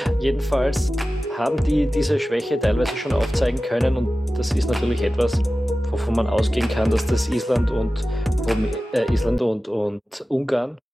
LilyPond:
<<
  \new Staff \with { instrumentName = "Grand piano" } { \time 4/4 \key gis \minor \tempo 4 = 128 ais'8 gis'8 fis'8. e'16 fis'8 gis'8 ais'8 b'8 | ais'8 gis'8 fis'8. e'16 fis'8 gis'8 ais'8 b'8 | ais'8 gis'8 fis'8. e'16 fis'8 gis'8 ais'8 b'8 | ais'8 gis'8 fis'8. e'16 fis'8 gis'8 ais'8 b'8 |
ais'8 gis'8 fis'8. e'16 fis'8 gis'8 ais'8 b'8 | }
  \new Staff \with { instrumentName = "808-style bass" } { \clef bass \time 4/4 \key gis \minor gis,,4. gis,,4 r8. gis,,8.~ | gis,,16 gis,16 r4 gis,,8 r8 gis,,8 gis,,8 r8 | cis,4. cis,4.~ cis,16 cis,8.~ | cis,4. cis,4 cis,8 cis,8 r8 |
gis,,4. gis,,4 r8. gis,,8. | }
  \new DrumStaff \with { instrumentName = "Drums" } \drummode { \time 4/4 <hh bd>4 hh8 <hh bd>32 hh32 hh32 hh32 <hc hh>8 hh8 hh16 bd16 hh8 | hh4 hh8 <hh bd>8 <hc hh>8 <hh bd>16 hc16 <hh bd>16 hh16 hh8 | <hh bd>4 hh8 <hh bd>32 hh32 hh32 hh32 <hc hh>8 hh8 hh16 bd16 hh8 | hh4 \tuplet 3/2 { hh16 r16 r16 <hh bd ss>16 hh16 hh16 } <hc hh>8 <hh bd>32 hh32 <hc hh>32 hh32 <hh bd>16 hh16 <hho ss>8 |
<hh bd>4 hh8 <hh bd>32 hh32 hh32 hh32 <hc hh>8 hh8 hh16 bd16 hh8 | }
>>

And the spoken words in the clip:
Jedenfalls haben die diese Schwäche teilweise schon aufzeigen können und das ist natürlich etwas, wovon man ausgehen kann, dass das Island und, äh, Island und, und Ungarn